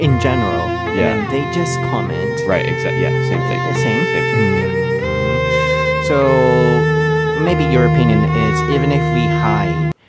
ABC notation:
X:1
M:12/8
L:1/16
Q:3/8=48
K:Fphr
V:1 name="Cello"
F4 =A2 F4 B2 A4 F2 A4 B2 | c6 =A6 F4 G2 F6 |]
V:2 name="Harp" clef=bass
F,, F, =A, C A, F, C, F, A, C F, C, F, C, A, C A, F, C, F, A, C F, C, | E,, F, =A, C A, F, E, F, A, C F, E, E,, F, A, C A, F, E, F, A, C F, E, |]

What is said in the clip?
in general, Yeah. and then they just comment. Right, exactly. Yeah, same thing. uh, same? Same thing, yeah. Mm. So maybe your opinion is even if we hide